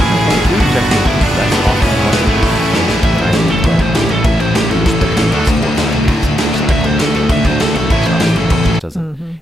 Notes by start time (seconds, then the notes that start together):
0.00 A1 A2 E3 A3 C#4 E4 G#4 G#5
0.15 A1 A2 E3 A3 C#4 E4
0.30 F#1 A2 E3 A3 C#4 E4, snare, open hi-hat
0.45 G1 G2 D3 G3 B3 D4, kick
0.59 G1 G2 D3 G3 B3 D4 F#4 F#5, kick, open hi-hat
0.75 G1 G2 D3 G3 B3 D4
0.91 G1 G2 D3 G3 B3 D4, snare, open hi-hat
1.06 G1 G2 D3 G3 B3 D4 E4 E5, kick
1.21 G1 G2 D3 G3 B3 D4 D5, kick, open hi-hat
1.36 G1 G2 D3 G3 B3 D4
1.51 F#1 G2 D3 G3 B3 D4 B4, snare, open hi-hat
1.66 G2 D3 G3 B3 D4, kick
1.81 E1 E3 G#3 B3 C#4 E4 C#5, kick, open hi-hat
1.97 E3 G#3 B3 E4
2.12 E1 E3 G#3 B3 E4 B4, snare, open hi-hat
2.27 G#1 E3 G#3 A3 B3 E4 A4, kick
2.43 A1 A2 E3 A3 C#4 E4, kick, open hi-hat
2.58 A1 A2 E3 A3 C#4 E4
2.74 F#2 A2 E3 A3 C#4 E4, snare
2.88 A1 A2 E3 A3 C#4 E4, snare
3.03 A1 A2 E3 A3 C#4 E4 E5, kick, crash
3.18 A1 A2 E3 C5, crash
3.33 A1 A2 E3 G4, snare, crash
3.48 F#1 A2 E3 A4, crash
3.64 E2 A2 E3 E5, kick, crash
3.79 A1 A2 E3 C5, kick, crash
3.94 A1 A2 E3 G4, snare, crash
4.09 A1 A2 E3 A4, crash
4.24 A1 A2 E3 A3 C#4 E4 E5, kick, crash
4.40 A1 A2 E3 C5, crash
4.55 A1 A2 E3 G4, snare, crash
4.71 A1 A2 E3 A4, crash
4.86 A1 A2 E3 A4, kick, crash
5.01 A1 A2 E3, kick, crash
5.17 A1 A2 E3, snare, crash
5.32 D2 D3 A3 D4 F#4, crash
5.47 D2 D3 A3, kick, crash
5.62 D2 D3 A3, crash
5.77 D2 D3 A3, snare, crash
5.92 B1 D3 A3, crash
6.08 A2 D3 A3, kick, crash
6.23 D2 D3 A3, kick, crash
6.38 D2 D3 A3, snare, crash
6.53 D2 D3 A3 D4 F#4, crash
6.68 D2 D3 A3 E5, kick, crash
6.84 D2 D3 A3 C5, crash
6.99 D2 D3 A3 A4, snare, crash
7.15 D2 D3 A3 A4, crash
7.29 D2 D3 A3 E5, kick, crash
7.45 D2 D3 A3 C5, kick, crash
7.60 D2 D3 A3 A4, snare, crash
7.75 B1 D3 A3 A4, crash
7.90 A1 A2 E3 A3 C#4 E4 E5, kick, crash
8.05 A1 A2 E3 C5, crash
8.20 A1 A2 E3 G4, snare, crash
8.36 F#1 A2 E3 A4, crash
8.50 E2 A2 E3 A4, kick, crash
8.65 A1 A2 E3, kick, crash